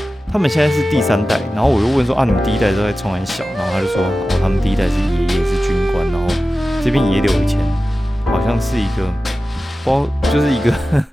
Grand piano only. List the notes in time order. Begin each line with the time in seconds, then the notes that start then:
Already playing: A#3 C4 D4 D#4 G4
0.95 A3 C4 D4 D#4
1.00 G4
2.26 A#3 C4
2.32 D4 F4
2.38 G4
3.95 C4 D4 F4
6.95 G3 A#3 D4 E4 G4
8.26 A3 B3 C#4 E4 G4
10.23 A3 C4 D4 F4
10.27 A4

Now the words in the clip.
他们现在是第三代，然后我就问说啊，你们第一代都在冲很小，然后他就说哦，他们第一代是爷爷是军官，然后这边野柳以前好像是一个包，就是一个